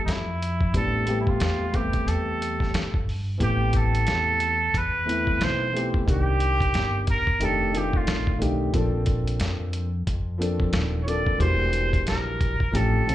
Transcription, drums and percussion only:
0.08 snare, closed hi-hat
0.42 closed hi-hat
0.61 kick
0.74 kick, closed hi-hat
1.07 closed hi-hat
1.27 kick
1.40 snare, closed hi-hat
1.74 kick, closed hi-hat
1.93 kick, closed hi-hat
2.08 closed hi-hat
2.42 closed hi-hat
2.60 kick, snare
2.74 snare, closed hi-hat
2.94 kick
3.09 open hi-hat
3.40 kick, closed hi-hat
3.73 kick, closed hi-hat
3.95 closed hi-hat
4.07 snare, closed hi-hat
4.40 closed hi-hat
4.74 kick, closed hi-hat
5.09 closed hi-hat
5.27 kick
5.41 snare, closed hi-hat
5.77 closed hi-hat
5.94 kick
6.08 kick, closed hi-hat
6.40 closed hi-hat
6.61 kick, closed hi-hat
6.74 snare, closed hi-hat
7.07 kick, closed hi-hat
7.27 kick
7.41 closed hi-hat
7.75 closed hi-hat
7.93 kick
8.07 snare, closed hi-hat
8.27 kick
8.42 closed hi-hat
8.74 kick, closed hi-hat
9.06 kick, closed hi-hat
9.27 closed hi-hat
9.40 snare, closed hi-hat
9.73 closed hi-hat
10.07 kick, closed hi-hat
10.42 closed hi-hat
10.60 kick
10.73 snare, closed hi-hat
11.08 closed hi-hat
11.27 kick
11.40 kick, closed hi-hat
11.73 closed hi-hat
11.93 kick, closed hi-hat
12.07 snare, closed hi-hat
12.41 kick, closed hi-hat
12.60 kick
12.75 closed hi-hat
13.09 closed hi-hat

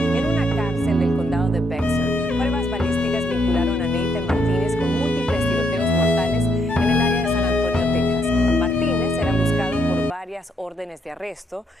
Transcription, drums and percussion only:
0.51 frame drum
0.77 frame drum
1.53 frame drum
1.79 frame drum
2.04 frame drum
2.29 frame drum
2.80 frame drum
3.54 frame drum
4.29 frame drum
4.54 frame drum
4.79 frame drum
5.28 frame drum
6.02 frame drum
6.76 frame drum
7.01 frame drum
7.25 frame drum
7.74 frame drum
8.48 frame drum
9.22 frame drum

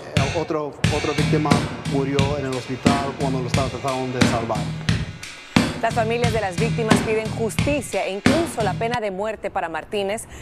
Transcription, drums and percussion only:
0.17 kick, crash
0.84 kick, crash, tambourine
1.18 floor tom, ride, tambourine
1.51 kick, snare, clap, ride, tambourine
1.85 floor tom, ride, tambourine
2.19 kick, ride
2.52 ride, tambourine
2.86 kick, snare, clap, ride, tambourine
3.20 floor tom, ride, tambourine
3.54 kick, ride, tambourine
3.88 ride, tambourine
4.21 kick, snare, clap, ride, tambourine
4.55 floor tom, ride, tambourine
4.89 kick, ride
5.23 ride
5.56 kick, snare, clap, ride, tambourine
5.91 floor tom, ride, tambourine
6.24 kick, ride, tambourine
6.58 floor tom, ride, tambourine
6.91 kick, snare, clap, ride, tambourine
7.25 floor tom, ride, tambourine
7.59 kick, ride, tambourine
7.92 ride, tambourine
8.26 kick, snare, clap, ride, tambourine
8.60 floor tom, ride, tambourine

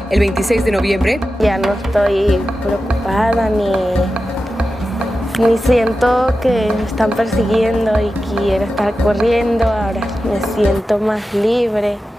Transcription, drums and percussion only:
0.07 djembe tone
0.16 bombo low, djembe bass
0.28 cowbell, djembe slap, high conga
0.37 bombo rim, djembe slap, djembe tone
0.49 bombo rim, djembe slap, djembe tone
0.58 bombo low, cowbell, djembe slap, djembe tone, djembe bass, low conga
0.70 djembe slap, high conga
0.79 bombo rim, djembe slap, djembe tone
0.91 cowbell, djembe slap, high conga, djembe tone
1.01 bombo low, djembe slap, djembe tone, djembe bass
1.13 high conga
1.22 bombo rim, cowbell, djembe slap, djembe tone
1.35 djembe slap, high conga
1.43 bombo low, djembe tone, high conga, low conga, djembe bass
1.55 high conga
1.64 bombo rim, cowbell, djembe slap
1.65 djembe slap
1.76 high conga, djembe bass
1.84 bombo low, djembe slap, high conga, djembe bass
1.97 bombo rim, cowbell, high conga, djembe bass
2.06 bombo rim, djembe slap
2.18 djembe slap, high conga
2.27 bombo low, cowbell, low conga, djembe bass
2.40 djembe slap, high conga
2.49 bombo rim, high conga
2.61 cowbell, djembe tone
2.69 djembe slap, djembe bass
2.83 high conga
2.90 bombo rim, bombo low, cowbell
3.02 djembe slap
3.11 djembe slap, djembe bass, low conga
3.25 high conga
3.33 bombo rim, cowbell, djembe slap
3.44 bombo rim, bombo low, djembe slap, djembe tone
3.54 djembe bass
3.66 cowbell, djembe slap, high conga
3.74 bombo rim, djembe slap, high conga
3.95 bombo low, cowbell, djembe bass, low conga
4.07 djembe slap, high conga
4.16 bombo rim, high conga
4.28 cowbell, djembe tone
4.37 djembe slap, djembe bass
4.51 high conga
4.60 bombo rim, bombo low, cowbell
4.71 djembe slap
4.79 djembe slap, djembe bass, low conga
4.93 high conga
5.00 bombo rim, cowbell, djembe slap
5.13 bombo rim, bombo low, djembe slap, djembe tone
5.22 djembe bass
5.34 djembe slap, high conga
5.42 bombo rim, djembe slap, high conga
5.64 bombo low, cowbell, djembe bass, low conga
5.76 djembe slap, high conga
5.86 bombo rim, high conga
5.97 cowbell, djembe tone
6.06 djembe slap, djembe bass
6.19 high conga
6.28 bombo rim, bombo low, cowbell
6.39 djembe slap
6.49 djembe slap, djembe bass, low conga
6.61 high conga
6.69 bombo rim, cowbell, djembe slap
6.81 bombo rim, bombo low, djembe slap, djembe tone
6.91 djembe bass
7.02 cowbell, high conga
7.12 bombo rim, djembe slap, high conga
7.32 bombo rim, bombo low, cowbell, djembe slap, djembe bass, low conga
7.44 djembe slap, high conga
7.54 bombo rim
7.65 bombo rim, cowbell, high conga
7.74 djembe slap, high conga, djembe bass
7.86 djembe slap, high conga
7.95 bombo rim, bombo low, cowbell, high conga
8.07 bombo rim
8.16 high conga, djembe bass, low conga
8.27 bombo rim, high conga
8.36 bombo rim, cowbell, djembe slap, high conga
8.48 bombo low, djembe tone
8.57 bombo rim, high conga, djembe bass
8.69 cowbell, high conga
8.78 bombo rim, djembe slap, high conga
8.91 bombo rim
8.98 bombo low, cowbell, low conga, djembe bass
9.10 djembe slap, high conga
9.19 bombo rim, high conga
9.31 cowbell, djembe tone
9.41 djembe slap, djembe bass
9.51 high conga
9.61 bombo rim, bombo low, cowbell
9.73 djembe slap
9.81 djembe slap, low conga, djembe bass
9.92 high conga
10.02 bombo rim, cowbell, djembe slap
10.14 bombo rim, bombo low, djembe slap, djembe tone
10.24 djembe bass
10.34 cowbell, djembe slap, high conga
10.43 bombo rim, djembe slap, high conga
10.64 bombo low, cowbell, low conga, djembe bass
10.75 djembe slap, high conga

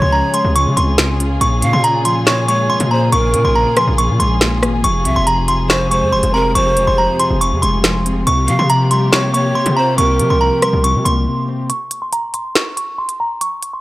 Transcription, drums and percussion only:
0.34 closed hi-hat
0.56 closed hi-hat
0.77 closed hi-hat
0.98 finger snap, snare
1.20 closed hi-hat
1.41 closed hi-hat
1.62 closed hi-hat
1.84 closed hi-hat
2.05 closed hi-hat
2.27 finger snap, snare
2.49 closed hi-hat
2.80 closed hi-hat
3.12 closed hi-hat
3.34 closed hi-hat
3.77 cross-stick, closed hi-hat
3.98 closed hi-hat
4.20 closed hi-hat
4.41 finger snap, snare
4.63 cross-stick, closed hi-hat
4.84 closed hi-hat
5.05 closed hi-hat
5.27 closed hi-hat
5.48 closed hi-hat
5.70 finger snap, snare
5.92 closed hi-hat
6.23 closed hi-hat
6.55 closed hi-hat
6.77 closed hi-hat
7.20 closed hi-hat
7.41 closed hi-hat
7.63 closed hi-hat
7.84 finger snap, snare
8.06 closed hi-hat
8.27 closed hi-hat
8.48 closed hi-hat
8.70 closed hi-hat
8.91 closed hi-hat
9.13 finger snap, snare
9.34 closed hi-hat
9.66 closed hi-hat
9.98 closed hi-hat
10.20 closed hi-hat
10.62 cross-stick, closed hi-hat
10.84 closed hi-hat
11.06 closed hi-hat
11.70 closed hi-hat
11.91 closed hi-hat
12.13 closed hi-hat
12.34 closed hi-hat
12.55 finger snap, snare
12.77 closed hi-hat
13.09 closed hi-hat
13.41 closed hi-hat
13.63 closed hi-hat

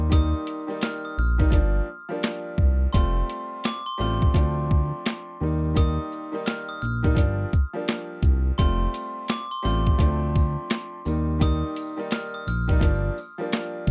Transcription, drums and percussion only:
0.12 kick, closed hi-hat
0.47 closed hi-hat
0.81 snare, clap, closed hi-hat
1.40 kick
1.52 kick, closed hi-hat
2.23 snare, clap, closed hi-hat
2.58 kick
2.94 kick, closed hi-hat
3.30 closed hi-hat
3.64 snare, clap, closed hi-hat
4.22 kick
4.34 kick, closed hi-hat
4.71 kick
5.06 snare, clap, closed hi-hat
5.77 kick, closed hi-hat
6.12 shaker
6.46 snare, clap, closed hi-hat
6.83 shaker
7.04 kick
7.17 kick, closed hi-hat
7.53 kick, shaker
7.88 snare, clap, closed hi-hat
8.23 kick, shaker
8.59 kick, closed hi-hat
8.94 closed hi-hat, tambourine, shaker
9.28 snare, clap, closed hi-hat
9.65 tambourine, shaker
9.87 kick
9.99 kick, closed hi-hat
10.35 kick, tambourine, shaker
10.70 snare, clap, closed hi-hat
11.05 tambourine, shaker
11.41 kick, closed hi-hat
11.76 closed hi-hat, tambourine, shaker
12.11 snare, clap, closed hi-hat
12.47 tambourine, shaker
12.69 kick
12.81 kick, closed hi-hat
13.18 tambourine, shaker
13.53 snare, clap, closed hi-hat

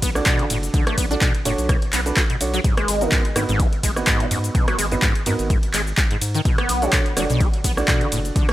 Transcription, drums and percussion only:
0.02 kick, open hi-hat, ride, shaker
0.15 cross-stick, shaker
0.26 kick, clap, closed hi-hat, ride, shaker
0.39 closed hi-hat
0.50 open hi-hat, ride, shaker
0.63 closed hi-hat, shaker
0.74 kick, closed hi-hat, ride, shaker
0.87 cross-stick, closed hi-hat
0.98 kick, open hi-hat, ride, shaker
1.11 closed hi-hat, shaker
1.21 kick, clap, closed hi-hat, ride, shaker
1.35 closed hi-hat
1.45 open hi-hat, ride, shaker
1.58 closed hi-hat, shaker
1.69 kick, cross-stick, closed hi-hat, ride, shaker
1.82 closed hi-hat
1.93 clap, open hi-hat, ride, shaker
2.06 closed hi-hat, shaker
2.17 kick, clap, closed hi-hat, ride, shaker
2.30 closed hi-hat
2.41 open hi-hat, ride, shaker
2.54 closed hi-hat, shaker
2.64 kick, closed hi-hat, ride, shaker
2.77 cross-stick, closed hi-hat
2.88 open hi-hat, ride, shaker
3.01 closed hi-hat, shaker
3.12 kick, clap, closed hi-hat, ride, shaker
3.25 closed hi-hat
3.36 cross-stick, open hi-hat, ride, shaker
3.49 closed hi-hat, shaker
3.60 kick, closed hi-hat, ride, shaker
3.73 closed hi-hat
3.83 kick, open hi-hat, ride, shaker
3.96 cross-stick, shaker
4.07 kick, clap, closed hi-hat, ride, shaker
4.20 closed hi-hat
4.31 open hi-hat, ride, shaker
4.44 closed hi-hat, shaker
4.55 kick, closed hi-hat, ride, shaker
4.68 cross-stick, closed hi-hat
4.79 open hi-hat, ride, shaker
4.92 closed hi-hat, shaker
5.02 kick, clap, closed hi-hat, ride, shaker
5.15 closed hi-hat
5.26 open hi-hat, ride, shaker
5.39 closed hi-hat, shaker
5.50 kick, closed hi-hat, ride, shaker
5.63 closed hi-hat
5.74 clap, open hi-hat, ride, shaker
5.87 shaker
5.97 kick, clap, closed hi-hat, ride, shaker
6.11 closed hi-hat
6.22 open hi-hat, ride, shaker
6.35 closed hi-hat, shaker
6.45 kick, closed hi-hat, ride, shaker
6.58 cross-stick, closed hi-hat
6.69 open hi-hat, ride, shaker
6.82 closed hi-hat, shaker
6.93 kick, clap, closed hi-hat, ride, shaker
7.06 closed hi-hat
7.17 cross-stick, open hi-hat, ride, shaker
7.30 closed hi-hat, shaker
7.41 kick, closed hi-hat, ride, shaker
7.54 closed hi-hat
7.64 kick, open hi-hat, ride, shaker
7.77 cross-stick, shaker
7.88 kick, clap, closed hi-hat, ride, shaker
8.01 closed hi-hat
8.12 open hi-hat, ride, shaker
8.25 closed hi-hat, shaker
8.36 kick, closed hi-hat, ride, shaker
8.49 cross-stick, closed hi-hat

